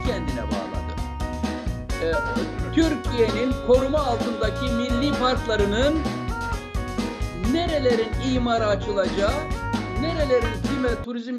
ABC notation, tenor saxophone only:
X:1
M:4/4
L:1/16
Q:1/4=130
K:F#
V:1 name="Tenor saxophone"
D12- D2 z2 | F2 A2 F4 F2 D2 C4 | C12- C2 D2- | D2 F4 A2 G2 F2 G4 |
F12 z4 | F2 A2 F3- F/2 E/2 F2 D2 C3- C/2 z/2 |]